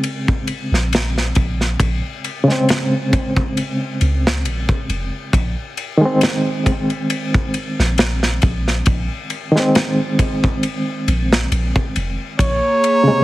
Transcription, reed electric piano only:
0.00 2.41 C#3 medium
0.00 2.43 G#3 medium
0.00 2.45 C4 medium
2.44 5.28 C#3 medium
2.48 5.31 G#3 medium
2.52 5.33 C4 loud
5.97 9.47 D#3 medium
5.97 9.49 G#3 medium
6.05 9.51 C4 loud
9.52 12.35 D#3 medium
9.52 12.37 G#3 medium
9.59 12.39 C4 loud
13.04 13.23 C#3 medium
13.08 13.23 G#3 medium
13.12 13.23 C3 loud

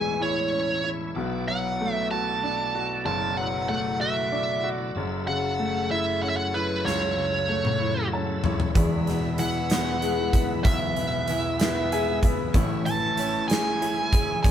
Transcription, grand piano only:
0.00 1.11 E1 medium
0.00 1.11 E2 medium
0.00 0.80 E3 medium
0.00 1.11 G#3 medium
0.00 0.52 C#4 medium
0.00 0.20 E4 medium
0.20 0.82 E4 medium
0.52 1.13 C#4 medium
0.84 1.14 E4 medium
1.16 3.02 B1 medium
1.16 3.02 B2 medium
1.49 2.71 F#3 medium
1.81 3.03 A3 medium
2.11 2.74 F#4 medium
2.43 3.66 D4 medium
2.75 3.97 F#4 medium
3.05 4.91 F#1 medium
3.05 4.92 F#2 medium
3.38 4.60 F#3 medium
3.69 4.92 A3 medium
4.00 4.62 F#4 medium
4.32 4.93 D4 medium
4.64 4.94 F#4 medium
4.97 6.82 F#1 medium
4.97 6.82 F#2 medium
5.28 6.50 C#3 medium
5.59 6.82 A3 medium
5.91 6.53 E4 medium
6.23 7.45 C#4 medium
6.55 7.77 E4 medium
6.85 8.71 C#2 medium
7.17 8.40 C#3 soft
7.49 8.71 A3 medium
7.80 8.43 E4 medium
8.13 8.74 C#4 medium
8.13 8.42 A5 medium
8.45 8.75 E4 medium
8.45 8.74 C#5 medium
8.76 10.62 E1 medium
8.76 10.62 E2 medium
9.08 10.30 B2 soft
9.39 10.61 E3 medium
9.71 10.31 B3 medium
10.02 11.25 G#3 medium
10.33 11.56 B3 medium
10.65 12.51 B1 medium
10.97 12.20 B2 soft
11.30 12.52 E3 medium
11.61 12.23 B3 medium
11.93 12.53 G#3 medium
11.93 12.22 G#5 medium
12.24 12.54 B3 medium
12.24 12.53 E5 medium
12.55 14.41 A1 medium
12.55 14.41 A2 medium
12.87 14.09 E3 medium
13.19 14.41 C#4 medium
13.49 14.12 G#4 medium
13.82 14.50 E4 medium
14.13 14.50 G#4 medium
14.45 14.50 E1 medium
14.45 14.50 E2 medium

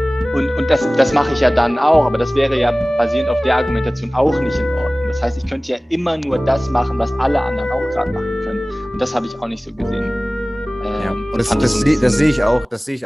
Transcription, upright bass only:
0.00 0.19 C2 medium
0.21 0.75 D2 medium
0.79 muted upright bass stroke soft
1.07 1.61 C#2 medium
1.66 muted upright bass stroke soft
1.94 2.78 A#1 medium
2.81 3.65 D2 medium
3.67 4.52 C2 medium
4.55 5.41 C#2 medium
5.44 6.29 D#2 medium
6.31 8.03 C2 medium
8.06 8.89 G1 medium
8.94 9.76 F1 medium
9.80 11.48 G1 medium
11.51 12.65 F#1 medium

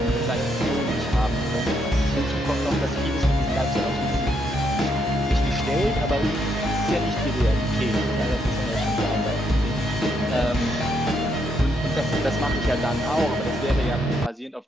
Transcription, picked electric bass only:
0.08 0.27 D#1 loud
0.36 0.54 D#1 medium
0.62 0.80 D#1 medium
0.88 1.06 D#1 medium
1.13 1.32 D#1 medium
1.39 1.58 D#1 medium
1.66 1.84 D#1 medium
1.92 2.11 C#2 medium
2.19 2.37 C#2 loud
2.46 2.64 C#2 loud
2.71 2.89 C#2 medium
2.97 3.16 C#2 medium
3.23 3.42 C#2 medium
3.49 3.68 C#2 medium
3.76 4.13 F1 medium
4.27 4.46 C#2 loud
4.54 4.72 C#2 medium
4.80 4.99 C#2 medium
5.07 5.25 C#2 medium
5.31 5.50 C#2 medium
5.60 5.78 C#2 medium
5.83 6.02 G1 medium
6.09 6.28 G#1 medium
6.38 6.56 G#1 medium
6.64 6.83 G#1 medium
6.91 7.09 G#1 medium
7.17 7.35 G#1 medium
7.40 7.59 G#1 medium
7.68 7.86 G#1 medium
7.95 8.31 C#2 medium
8.45 8.64 G#1 medium
8.73 8.92 G#1 medium
9.00 9.18 G#1 medium
9.27 9.45 G#1 medium
9.50 9.69 G#1 medium
9.78 9.96 G#1 medium
10.05 10.41 D2 medium
10.54 10.73 D#1 loud
10.83 11.01 D#1 medium
11.08 11.27 D#1 loud
11.34 11.53 D#1 medium
11.59 11.78 D#1 loud
11.87 12.05 D#1 medium
12.13 12.50 G#1 medium
12.65 12.84 D#1 medium
12.92 13.10 D#1 medium
13.18 13.37 D#1 medium
13.45 13.63 D#1 medium
13.70 13.89 D#1 loud
13.95 14.14 D#1 medium
14.22 14.26 G#1 medium

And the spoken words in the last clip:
die Das- vielleicht das so nicht haben können. Hinzu kommt noch, dass vieles von diesem Lifestyle auch so ein bisschen nicht, nicht gestellt, aber irgendwie es ist ja nicht die Realität. So, ne? Das muss man ja schon sagen bei vielen Dingen. Ähm, Ja. Und, und das, das mache ich ja dann auch, aber das wäre ja basierend auf